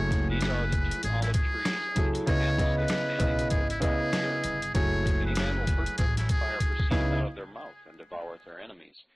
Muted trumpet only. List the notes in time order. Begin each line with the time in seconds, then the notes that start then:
Already playing: C#5
0.30 B4
1.04 G#4
1.23 E4
1.34 G#4
2.28 C#5
2.77 B4
3.51 G#4
3.70 E4
3.82 G#4
4.74 C#5
5.25 B4
5.98 G#4
6.18 E4
6.30 G#4
6.91 G#4